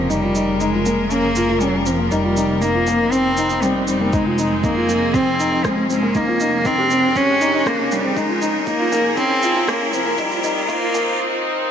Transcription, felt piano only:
0.10 D#4
0.23 F4
0.35 D#4
0.61 D#4
0.73 F4
0.86 A#3
1.11 C#4
1.36 F4
1.49 F4
1.62 C#4
1.74 C#4
1.86 C4
1.99 A#3
2.12 D#4
2.24 F4
2.37 D#4
2.62 D#4
2.74 F4
2.88 A#3
3.12 C4
3.38 D#4
3.51 D#4
3.63 C4
3.76 C4
3.88 C4
4.01 A#3
4.13 D#4
4.26 F4
4.39 D#4
4.64 D#4
4.76 F4
4.89 A#3
5.14 C4
5.39 D#4
5.52 D#4
5.65 C4
5.77 C4
5.90 C4
6.03 A#3
6.16 D#4
6.28 F4
6.41 D#4
6.66 D#4
6.78 G4
6.91 C4
7.16 C#4
7.41 D#4
7.54 D#4
7.66 C#4
7.79 C#4
7.92 C#4
8.04 C4
8.16 D#4
8.29 F4
8.42 D#4
8.67 D#4
8.80 F4
8.92 A#3
9.18 C#4
9.43 F4
9.56 F4
9.68 C#4
9.81 C#4
9.93 C4
10.06 A#3
10.19 D#4
10.31 F4
10.43 D#4
10.69 D#4
10.82 F4
10.95 A#3

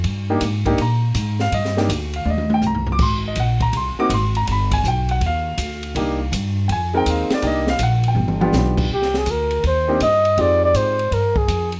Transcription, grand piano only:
0.30 A#3 D4 D#4 G4
0.66 A#3 D4 D#4 G4
0.82 A#5
1.41 F5
1.54 D#5
1.77 A#3 D4 D#4 G4
2.16 F5
2.26 D5
2.30 D#5
2.54 G5
2.67 A#5
2.92 D6
3.02 C6
3.28 D#5
3.40 F#5
3.62 A#5
3.77 C6
3.99 A#3 C4 D#4 F#4 D6
4.14 C6
4.37 A#5
4.48 A#5
4.52 B5
4.74 G#5
4.88 G5
5.11 F#5
5.26 F5
5.96 A#3 D4 D#4 G4
6.68 G5
6.72 G#5
6.94 G#3 C4 D#4 A#4 G5
7.10 F5
7.34 D5
7.43 A#3 D4 D#4 G4
7.47 D#5
7.70 F5
7.83 F#5
8.08 G5
8.41 B3 D4 F4 G4
9.88 A#3 C4 D4 D#4 G4
10.38 G#3 C4 D#4 F4 G4

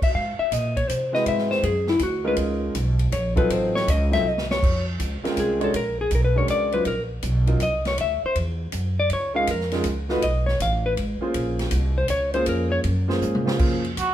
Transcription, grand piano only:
1.12 G#3 C4 E4 F#4 B4
2.24 G#3 C#4 D#4 F4 A#4
3.36 F#3 C4 D#4 F4 A4
4.11 F#3 C4 D#4 F4 A4
5.23 G#3 C4 C#4 F4 A#4
5.60 G#3 C#4 D4 F#4 C#5
6.35 G#3 C#4 D4 F#4 A#4
6.73 F#3 C#4 D#4 F4 C5
7.47 F#3 C#4 D#4 F4 A#4
9.34 G#3 C#4 D#4 F4 A#4
9.72 G#3 C#4 D#4 F4 A#4
10.09 A3 D#4 F4 F#4 B4
11.21 A#3 C#4 F4 G#4 C5
12.34 A#3 C#4 F4 G#4 C5
13.08 A#3 C#4 F4 G#4 C5
13.45 A#3 C#4 F4 G#4 C5
13.58 A#3 C#4 F4 G#4 C5

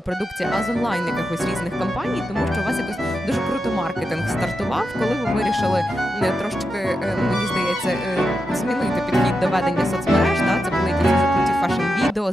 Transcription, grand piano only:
0.43 B1 B2 D3 A3 B3 F#4
0.75 F#1 F#2 D3 A3 B3 F#4
1.07 B1 B2 D3 A3 B3 F#4
1.39 B1 B2 D3 G3 B3 F#4
1.72 B1 B2 D3 G3 B3 F#4
2.04 B1 B2 D3 G3 B3 F#4
2.35 E2 D3 E3 G3 B3 E4
2.67 B1 B2 D3 G3 B3 E4
2.99 E2 D3 E3 G3 B3 E4
3.32 F#2 C#3 F#3 A#3 F#4
3.64 C#2 C#3 F#3 A#3 F#4
3.96 F#2 C#3 F#3 A#3 F#4
4.17 G#1
4.21 A1
4.26 A#1 B1 B2 D3 A3 B3 F#4
4.62 F#1 F#2 D3 A3 B3 F#4
4.94 B1 B2 D3 A3 B3 F#4
5.26 C#2 C#3 G#3 B3 F4
5.58 G#1 G#2 C#3 G#3 B3 F4
5.89 C#2 C#3 G#3 B3 F4
6.21 F#2 C#3 F#3 A#3 E4
6.52 C#2 C#3 F#3 A#3 E4
6.84 F#2 C#3 F#3 A#3 E4
7.05 G#1 A1
7.14 A#1 B1 B2 D3 A3 B3 F#4
7.50 F#1 F#2 D3 A3 B3 F#4
7.83 B1 B2 D3 A3 B3 F#4
8.16 B1 B2 D3 A3 B3 F#4
8.48 F#1 F#2 D3 A3 B3 F#4
8.80 B1 B2 D3 A3 B3 F#4
9.12 B1 B2 D3 G3 B3 F#4
9.44 B1 B2 D3 G3 B3 F#4
9.75 B1 B2 D3 G3 B3 F#4
10.06 E2 D3 E3 G3 B3 E4
10.39 B1 B2 D3 G3 B3 E4
10.71 E2 D3 E3 G3 B3 E4
10.92 D#2 E2
10.99 F2
11.04 F#2 C#3 F#3 A#3 F#4
11.36 C#2 C#3 F#3 A#3 F#4
11.68 F#2 C#3 F#3 A#3 F#4
12.01 B1 B2 D3 A3 B3 F#4

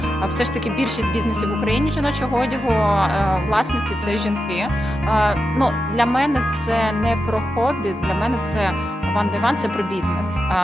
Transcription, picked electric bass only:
0.02 D#2
1.02 D#2
1.69 G#1
2.69 D#2
3.19 C#2
3.70 D#2
4.70 C#2
5.03 C#2
5.36 D#2
6.36 D#2
7.03 F1
8.03 D#2
8.53 D#2
9.03 F#2
10.03 F2
10.36 C#2

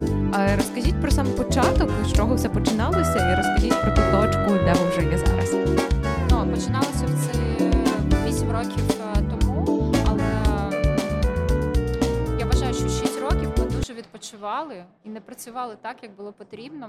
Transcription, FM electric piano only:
Already playing: G3 B3 D4 E4 A4
1.24 G4 B4
1.37 B4 D5
1.50 C#5 E5
1.62 G#3 C4 D#4 F4 C5
2.14 G3 B3 D4 E4 B4
3.44 G3 B3 D4 E4 B4
3.95 G3 C#4 E4 F#4 G4
4.03 A#4
5.51 G3 C#4 E4 F#4 A#4
6.29 F#3 C4 D4 E4 B4
7.59 F#3 C4 D4 E4 B4
8.11 G3 B3 D4 E4 A4
9.66 G3 B3 D4 E4 A4
9.92 G3 A3 C#4 E4 G#4
9.99 A4
10.44 F#3 A3 B3 D4 A4
11.48 F#3 A3 B3 D4 A4
12.01 G3 A#3 C4 D#4 A#4
12.52 A3 B3 D4 F#4 B4
13.56 A3 B3 D4 F#4 B4

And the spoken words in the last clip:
А Розкажіть про сам початок, з чого все починалося, і розкажіть про ту точку, де ви вже є зараз. Ну, починалося в це 8 років е, тому, але я вважаю, що 6 років ми дуже відпочивали і не працювали так, як було потрібно.